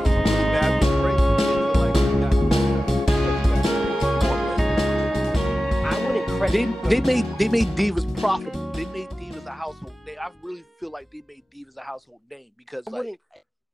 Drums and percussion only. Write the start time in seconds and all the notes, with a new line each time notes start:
0.05 kick, closed hi-hat, tambourine
0.25 snare, closed hi-hat, tambourine
0.62 closed hi-hat, tambourine
0.81 kick, snare, closed hi-hat, tambourine
1.18 kick, closed hi-hat, tambourine
1.38 snare, closed hi-hat, tambourine
1.74 kick, closed hi-hat, tambourine
1.94 kick, snare, closed hi-hat, tambourine
2.31 kick, closed hi-hat, tambourine
2.51 snare, closed hi-hat, tambourine
2.88 closed hi-hat, tambourine
3.07 kick, snare, crash, tambourine
3.44 kick, closed hi-hat, tambourine
3.55 closed hi-hat
3.63 snare, closed hi-hat, tambourine
4.00 closed hi-hat, tambourine
4.21 kick, snare, closed hi-hat, tambourine
4.58 kick, closed hi-hat, tambourine
4.78 snare, closed hi-hat, tambourine
4.97 snare
5.14 closed hi-hat, tambourine
5.24 closed hi-hat
5.35 kick, snare, closed hi-hat, tambourine
5.71 kick, closed hi-hat, tambourine
5.91 snare, closed hi-hat, tambourine
6.28 closed hi-hat, tambourine
6.47 kick, snare, closed hi-hat, tambourine
6.84 kick, closed hi-hat, tambourine
7.04 snare, closed hi-hat, tambourine
7.23 snare
7.41 closed hi-hat, tambourine
7.50 closed hi-hat
7.60 kick, snare, closed hi-hat, tambourine
7.97 kick, closed hi-hat, tambourine
8.08 closed hi-hat
8.17 snare, closed hi-hat, tambourine
8.53 closed hi-hat, tambourine
8.74 kick, snare, closed hi-hat, tambourine
9.10 kick, closed hi-hat, tambourine
9.30 snare, closed hi-hat, tambourine
9.50 snare
9.67 closed hi-hat, tambourine
9.77 closed hi-hat
9.87 kick, tambourine
10.24 tambourine
10.43 tambourine
10.80 tambourine
11.00 kick, tambourine
11.37 tambourine
11.58 tambourine
11.76 snare
11.94 snare, tambourine
12.04 snare